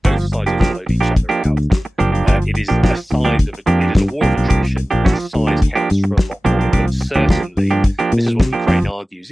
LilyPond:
<<
  \new Staff \with { instrumentName = "Clean electric guitar" } { \time 4/4 \key g \minor \tempo 4 = 108 <f bes d' g'>16 r8 <f bes d' g'>16 <f bes d' g'>16 r8 <f bes d' g'>16 r16 <f bes d' g'>16 r4 <f bes d' g'>16 <f bes d' g'>16 | <f bes d' g'>16 r8 <f bes d' g'>16 <f bes d' g'>16 r8 <f bes d' g'>16 r8 <f bes d' g'>16 <f bes d' g'>16 r8 <f bes d' g'>16 <f bes d' g'>16 | <f bes d' g'>16 r8 <f bes d' g'>16 <f bes d' g'>16 r8 <f bes d' g'>16 r16 <f bes d' g'>16 r4 <f bes d' g'>16 <f bes d' g'>16 | <f bes d' g'>16 r8 <f bes d' g'>16 <f bes d' g'>16 r8 <f bes d' g'>16 r16 <f bes d' g'>16 r8. <f bes d' g'>16 <f bes d' g'>16 r16 | }
  \new Staff \with { instrumentName = "Fingered electric bass" } { \clef bass \time 4/4 \key g \minor g,,8. f,,8 r16 bes,,8. r16 d,8 r8 fis,,8 | g,,8. bes,,8 r16 d,8. r16 f,8 g,16 r16 c,16 b,,16 | c,8. bes,,8 r16 d,8. r16 g,8 r8 b,,8 | c,8. d,8 r16 g,8. r16 bes,8 c16 r16 f,16 fis,,16 | }
  \new DrumStaff \with { instrumentName = "Drums" } \drummode { \time 4/4 <hh bd>16 hh16 hh16 hh16 <bd sn>16 hh16 hho16 hh16 <hh bd>16 hh16 hh16 hh16 <bd sn>16 hh16 hh16 hh16 | <hh bd>16 hh16 hh16 hh16 <bd sn>16 hh16 hho16 hh16 <hh bd>16 hh16 hh16 hh16 <bd sn>16 hh16 hh16 hh16 | <hh bd>16 hh16 hh16 hh16 <bd sn>16 hh16 hho16 hh16 <hh bd>16 hh16 hh16 hh16 <bd sn>16 hh16 hh16 hh16 | <hh bd>16 hh16 hh16 hh16 <bd sn>16 hh16 hho16 hh16 <hh bd>16 hh16 hh16 hh16 <bd sn>16 hh16 <hho sn>16 hh16 | }
>>